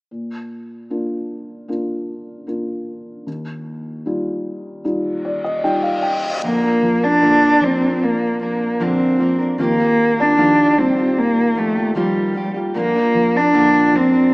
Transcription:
0.11 3.23 A#2 soft
0.90 1.67 A#3 soft
0.90 1.67 D4 soft
0.90 1.67 F4 soft
1.68 2.45 A#3 soft
1.68 2.46 D4 soft
1.68 2.46 F4 soft
2.47 3.24 A#3 soft
2.47 3.24 D4 soft
2.47 3.25 F4 soft
3.26 6.39 D#2 soft
4.06 4.82 G3 soft
4.06 4.83 D#4 soft
4.06 4.83 F4 soft
4.84 5.61 G3 soft
4.84 5.61 D#4 soft
4.84 5.61 F4 soft
4.84 reverse cymbal medium
5.25 5.43 D5 soft
5.44 5.63 D#5 soft
5.64 6.40 G3 soft
5.64 6.41 D#4 soft
5.64 6.41 F4 soft
5.64 5.82 G5 soft
5.83 6.02 F5 soft
6.02 6.40 G5 soft
6.42 6.62 A#2 medium
6.42 7.21 A#2 soft
6.42 6.62 D3 medium
6.42 6.63 F3 medium
6.42 6.62 A#3 medium
6.42 7.05 A#3 medium
6.42 6.62 D4 medium
6.42 6.60 A#4 medium
6.61 7.03 F3 soft
6.61 7.03 A#3 soft
6.61 7.01 D4 soft
6.61 7.00 A#4 soft
6.82 7.60 F3 soft
7.01 7.21 F3 soft
7.01 7.21 A#3 soft
7.01 7.22 D4 soft
7.01 7.66 D4 medium
7.01 7.21 A#4 soft
7.21 7.61 A#2 medium
7.21 7.99 A#2 soft
7.21 7.61 D3 medium
7.21 7.59 F3 medium
7.21 7.61 A#3 medium
7.21 7.62 D4 medium
7.21 7.62 A#4 medium
7.61 7.81 F3 soft
7.61 8.78 F3 soft
7.61 7.81 A#3 medium
7.61 8.05 C4 medium
7.61 7.80 D4 soft
7.61 7.79 A#4 soft
7.80 8.38 F3 soft
7.80 8.40 A#3 soft
7.80 8.40 D4 soft
7.80 8.40 A#4 soft
8.01 9.55 A#2 soft
8.01 8.42 A#3 medium
8.40 8.79 F3 soft
8.40 8.80 A#3 soft
8.40 8.84 A#3 medium
8.40 8.80 D4 soft
8.40 8.81 A#4 medium
8.80 9.19 A#2 medium
8.80 9.19 D3 medium
8.80 9.56 F3 soft
8.80 9.18 F3 medium
8.80 9.19 A#3 medium
8.80 9.40 C4 medium
8.80 9.20 D4 medium
8.80 9.20 A#4 medium
9.19 9.39 F3 soft
9.19 9.39 A#3 medium
9.19 9.39 D4 soft
9.19 9.37 A#4 medium
9.39 9.58 F3 soft
9.39 9.58 A#3 soft
9.39 9.59 D4 soft
9.39 9.58 A#4 soft
9.58 12.70 D#2 soft
9.58 9.78 D#3 medium
9.58 9.79 F3 medium
9.58 9.79 A#3 medium
9.58 10.22 A#3 medium
9.58 9.78 F4 medium
9.58 9.76 G4 medium
9.78 10.19 A#3 soft
9.78 10.18 F4 soft
9.78 10.16 G4 soft
9.98 11.15 A#2 soft
10.17 10.37 A#3 soft
10.17 10.80 D4 medium
10.17 10.38 F4 soft
10.17 10.37 G4 soft
10.37 10.77 D#3 medium
10.37 11.92 D#3 soft
10.37 10.75 F3 medium
10.37 10.77 A#3 medium
10.37 10.78 F4 medium
10.37 10.78 G4 medium
10.76 10.96 F3 soft
10.76 11.94 G3 soft
10.76 10.97 A#3 soft
10.76 11.20 C4 medium
10.76 10.97 F4 medium
10.76 10.95 G4 soft
10.96 11.55 A#3 soft
10.96 11.56 F4 soft
10.96 11.56 G4 soft
11.17 12.70 A#2 soft
11.17 11.60 A#3 medium
11.55 11.75 F3 soft
11.55 11.97 A3 medium
11.55 11.76 A#3 soft
11.55 11.76 F4 soft
11.55 11.74 G4 soft
11.75 11.95 A#3 soft
11.75 11.96 F4 soft
11.75 11.95 G4 soft
11.95 12.35 D#3 medium
11.95 12.33 F3 medium
11.95 12.72 G3 soft
11.95 12.52 G3 medium
11.95 12.34 A#3 medium
11.95 12.35 F4 medium
11.95 12.36 G4 medium
12.34 12.54 F3 soft
12.34 12.55 A#3 soft
12.34 12.55 F4 medium
12.34 12.53 G4 medium
12.54 12.74 A#3 soft
12.54 12.75 F4 soft
12.54 12.74 G4 soft
12.74 12.94 A#2 medium
12.74 13.53 A#2 soft
12.74 12.94 D3 medium
12.74 12.94 F3 medium
12.74 12.95 A#3 medium
12.74 13.38 A#3 medium
12.74 12.94 D4 medium
12.74 12.93 A#4 medium
12.94 13.35 F3 soft
12.94 13.34 A#3 soft
12.94 13.33 D4 soft
12.94 13.32 A#4 soft
13.14 13.92 F3 soft
13.33 13.53 F3 soft
13.33 13.53 A#3 soft
13.33 13.53 D4 soft
13.33 13.97 D4 medium
13.33 13.53 A#4 soft
13.53 13.93 A#2 medium
13.53 14.32 A#2 soft
13.53 13.93 D3 medium
13.53 13.91 F3 medium
13.53 13.92 A#3 medium
13.53 13.93 D4 medium
13.53 13.94 A#4 medium
13.92 14.12 F3 soft
13.92 14.33 F3 soft
13.92 14.13 A#3 medium
13.92 14.33 C4 medium
13.92 14.12 D4 soft
13.92 14.10 A#4 medium
14.12 14.33 F3 soft
14.12 14.33 A#3 soft
14.12 14.33 D4 soft
14.12 14.33 A#4 soft

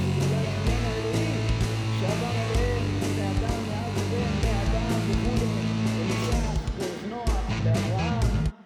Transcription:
0.00 0.18 F#1 loud
0.00 0.42 F#2 medium
0.00 0.43 C#3 loud
0.00 0.41 F#3 medium
0.20 0.41 F#1 loud
0.20 snare loud
0.20 open hi-hat medium
0.42 0.65 G1 loud
0.42 0.67 F#2 medium
0.42 0.66 C#3 medium
0.42 0.65 F#3 medium
0.66 0.88 A1 loud
0.66 2.29 A2 loud
0.66 2.30 E3 loud
0.66 kick loud
0.66 snare loud
0.66 open hi-hat medium
0.71 2.29 A3 loud
0.90 1.11 A1 loud
1.13 1.35 A1 loud
1.13 snare loud
1.13 open hi-hat medium
1.37 1.58 A1 medium
1.49 kick loud
1.61 1.82 A1 loud
1.61 kick loud
1.61 snare loud
1.61 open hi-hat medium
1.84 2.05 A1 medium
2.08 2.29 A1 medium
2.08 snare loud
2.08 open hi-hat medium
2.30 2.52 A1 loud
2.30 2.54 E3 medium
2.30 2.53 A3 medium
2.34 2.55 A2 medium
2.53 4.17 G2 loud
2.53 4.18 D3 loud
2.53 kick loud
2.53 snare loud
2.53 open hi-hat medium
2.58 4.17 G3 loud
2.79 3.00 G1 medium
3.01 3.45 G1 loud
3.01 snare loud
3.01 open hi-hat medium
3.37 kick loud
3.48 3.70 G1 medium
3.48 kick loud
3.48 snare loud
3.48 open hi-hat medium
3.72 3.94 G1 loud
3.95 4.17 G1 loud
3.95 snare loud
3.95 open hi-hat medium
4.19 4.40 D2 medium
4.19 4.41 D3 medium
4.19 4.41 G3 medium
4.23 4.43 G2 medium
4.41 4.64 A1 loud
4.41 6.06 A2 medium
4.41 6.07 E3 loud
4.41 kick loud
4.41 snare loud
4.41 open hi-hat medium
4.46 6.05 A3 loud
4.66 4.88 A1 medium
4.66 kick medium
4.89 5.12 A1 loud
4.89 snare loud
4.89 open hi-hat medium
5.13 5.35 A1 medium
5.13 kick medium
5.25 kick medium
5.36 5.59 A1 loud
5.36 kick loud
5.36 snare loud
5.36 open hi-hat medium
5.61 5.83 A1 medium
5.84 6.06 A1 loud
5.84 snare medium
6.06 6.29 A1 medium
6.06 6.31 A2 medium
6.06 6.31 E3 medium
6.06 6.29 A3 medium
6.06 snare loud
6.22 snare medium
6.32 kick loud
6.32 snare loud
6.32 crash loud
6.32 crash medium
6.44 muted distorted electric guitar stroke medium
6.44 muted picked electric bass stroke soft
6.56 kick loud
6.68 kick medium
6.80 snare loud
6.80 crash medium
7.27 kick loud
7.27 snare loud
7.27 crash medium
7.50 7.61 A1 medium
7.50 7.59 A2 loud
7.61 7.73 A1 medium
7.61 7.73 A2 medium
7.74 7.85 G1 medium
7.74 7.85 G2 loud
7.74 snare loud
7.74 crash medium
7.87 7.98 A1 medium
7.87 7.98 A2 medium
7.99 8.09 E2 loud
7.99 8.09 E3 loud
8.10 8.21 A1 medium
8.10 8.22 A2 medium
8.22 kick loud
8.22 snare loud
8.22 crash medium
8.34 muted distorted electric guitar stroke medium
8.34 muted picked electric bass stroke soft
8.46 kick loud

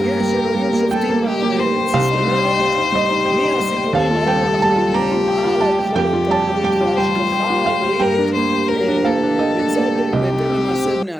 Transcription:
0.00 1.89 G2 medium
0.00 1.88 G3 medium
0.00 1.93 A#3 medium
0.00 0.30 A#3 medium
0.00 5.94 G4 medium
0.00 0.89 A#4 medium
0.00 0.87 D5 loud
0.20 0.49 G3 medium
0.37 0.66 G4 medium
0.55 0.84 G3 medium
0.73 1.01 A#3 medium
0.91 1.19 G3 medium
0.91 1.26 A4 medium
0.91 1.89 G5 loud
1.10 1.36 A#3 medium
1.26 1.53 G4 medium
1.26 1.61 G4 medium
1.42 1.69 A#3 medium
1.59 1.86 G3 medium
1.59 3.95 C5 medium
1.76 1.93 G4 medium
1.92 3.90 C2 medium
1.92 7.96 G3 medium
1.92 3.94 D#5 medium
1.92 2.91 F5 loud
2.11 2.38 D#4 medium
2.27 2.54 G3 medium
2.44 2.71 G4 medium
2.59 2.87 G3 medium
2.76 3.04 D#4 medium
2.92 3.20 G3 medium
2.92 3.26 D#5 loud
3.10 3.37 D#4 medium
3.26 3.53 G4 medium
3.43 3.70 D#4 medium
3.60 3.87 G3 medium
3.76 3.94 G4 medium
3.93 5.91 D#2 medium
3.93 4.96 A4 medium
3.93 8.00 F5 medium
3.93 4.26 F5 loud
4.11 4.37 F4 medium
4.26 4.53 G3 medium
4.26 4.59 G5 loud
4.43 4.70 G4 medium
4.60 4.87 G3 medium
4.60 4.93 A5 loud
4.76 5.04 F4 medium
4.94 5.21 G3 medium
4.94 5.96 G4 medium
4.94 5.57 A#5 loud
5.11 5.38 F4 medium
5.28 5.55 G4 medium
5.44 5.71 F4 medium
5.61 5.89 G3 medium
5.61 5.92 A5 loud
5.79 5.95 G4 medium
5.95 7.96 F2 medium
5.95 11.03 G4 medium
5.95 6.98 G4 medium
5.95 6.27 G5 loud
6.13 6.40 F4 medium
6.29 6.57 G3 medium
6.29 6.62 A5 loud
6.47 6.74 G4 medium
6.64 6.91 G3 medium
6.64 6.95 G5 loud
6.81 7.08 F4 medium
6.97 7.25 G3 medium
6.97 8.03 C5 medium
6.97 7.62 G5 loud
7.16 7.42 F4 medium
7.32 7.59 G4 medium
7.50 7.77 F4 medium
7.66 7.93 G3 medium
7.66 7.98 F5 loud
7.83 8.00 G4 medium
8.00 10.10 G2 medium
8.00 10.14 A#3 medium
8.00 8.33 A#4 medium
8.00 9.00 G5 loud
8.18 8.45 D4 medium
8.34 8.63 A#3 medium
8.34 8.70 C5 medium
8.53 8.80 G4 medium
8.69 8.98 A#3 medium
8.69 9.07 A#4 medium
8.88 9.16 D4 medium
9.05 9.34 A#3 medium
9.05 10.14 A4 medium
9.05 9.38 F5 medium
9.23 9.52 D4 medium
9.39 9.70 G4 medium
9.39 9.74 D#5 medium
9.59 9.88 D4 medium
9.77 10.07 A#3 medium
9.77 10.11 D5 medium
9.95 10.14 G4 medium
10.12 11.03 C2 medium
10.12 11.03 C4 medium
10.12 11.03 G4 medium
10.12 11.03 C5 medium
10.12 11.03 D#5 medium
10.31 10.61 D#4 medium
10.50 10.79 C4 soft
10.68 10.98 G4 soft
10.85 11.03 C4 medium

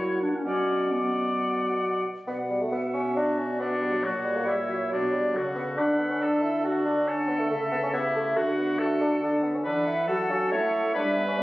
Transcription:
0.00 0.45 A#2 soft
0.00 0.29 F#3 soft
0.00 0.21 E4 medium
0.00 0.29 C#5 soft
0.00 0.45 F#5 soft
0.22 0.36 D4 medium
0.34 0.44 C#4 medium
0.45 2.02 B2 soft
0.45 0.91 F#3 soft
0.45 0.92 C#4 medium
0.45 0.91 D5 soft
0.45 0.90 F#5 soft
0.91 2.03 F#3 soft
0.91 1.83 B3 medium
0.91 2.04 D5 soft
0.91 2.03 F#5 soft
2.27 4.05 B2 soft
2.27 2.38 B3 medium
2.27 2.73 D5 soft
2.27 3.18 F#5 soft
2.50 2.63 G3 medium
2.61 2.72 A3 soft
2.71 2.82 B3 medium
2.71 3.59 E5 soft
2.94 3.16 C#4 medium
3.16 3.40 D4 medium
3.16 3.57 F#4 soft
3.16 3.61 D5 soft
3.39 3.59 C#4 medium
3.60 3.70 B3 medium
3.60 4.05 D4 soft
3.60 4.03 D5 soft
3.60 4.03 F#5 soft
3.81 3.94 G3 soft
3.93 4.02 F#3 soft
4.03 4.94 A#2 soft
4.03 4.13 F#3 medium
4.03 4.47 F#4 soft
4.03 5.32 C#5 soft
4.03 4.51 F#5 soft
4.24 4.37 G3 medium
4.36 4.45 A#3 medium
4.46 4.56 G3 medium
4.46 4.91 E4 soft
4.46 4.91 E5 soft
4.69 4.79 F#3 soft
4.90 5.35 B2 soft
4.90 5.12 F#3 medium
4.90 5.38 D4 soft
4.90 5.38 D5 soft
5.12 5.33 G3 medium
5.34 5.80 C#3 soft
5.34 5.44 F#3 medium
5.34 5.81 F#4 soft
5.34 7.94 A4 medium
5.34 5.78 F#5 soft
5.56 5.66 B3 medium
5.77 7.52 D3 medium
5.77 5.98 D4 medium
5.77 6.24 B4 medium
5.77 6.23 F#5 soft
5.99 6.11 B3 medium
6.10 6.23 C#4 medium
6.21 6.44 D4 medium
6.21 6.65 A4 soft
6.21 6.66 A5 soft
6.42 6.65 E4 medium
6.64 6.85 F#4 medium
6.64 7.10 F#4 soft
6.64 7.10 D5 soft
6.85 7.09 D4 medium
7.08 7.30 C#4 medium
7.08 7.93 A4 medium
7.08 7.51 F#5 soft
7.29 7.41 B3 medium
7.40 7.50 A3 medium
7.50 8.36 C#3 medium
7.50 7.60 A3 medium
7.50 7.93 E5 soft
7.72 7.77 B3 medium
7.83 7.88 C#4 medium
7.92 8.03 B3 medium
7.92 8.38 E4 medium
7.92 8.37 G4 soft
7.92 8.39 E5 soft
8.15 8.36 A3 medium
8.36 9.20 D3 medium
8.36 8.46 A3 medium
8.36 8.78 F#4 medium
8.36 8.80 F#4 medium
8.36 8.80 F#5 medium
8.58 8.80 B3 medium
8.79 9.00 A3 medium
8.79 9.21 F#4 medium
8.79 9.37 A4 medium
8.79 9.22 F#5 medium
9.01 9.11 D4 medium
9.22 9.67 D3 medium
9.22 9.45 D4 medium
9.22 9.62 A4 medium
9.22 9.46 F#5 medium
9.44 9.57 B3 medium
9.55 9.65 C#4 medium
9.65 10.09 E3 medium
9.65 9.86 D4 medium
9.65 9.95 A4 medium
9.65 10.05 B4 medium
9.65 10.07 F#5 medium
9.87 10.08 E4 medium
10.07 10.54 F#3 medium
10.07 10.32 F#4 medium
10.07 10.50 A4 medium
10.07 10.95 A4 medium
10.07 10.97 F#5 medium
10.31 10.54 C#4 medium
10.52 10.83 A3 medium
10.52 10.97 E4 medium
10.52 10.94 C#5 medium
10.93 11.41 G3 medium
10.93 11.19 D4 medium
10.93 11.37 B4 medium
10.93 11.42 B4 medium
10.93 11.37 E5 medium
11.17 11.27 B3 medium
11.28 11.40 C#4 medium
11.37 11.42 D4 medium
11.37 11.42 B4 medium
11.37 11.42 E5 medium

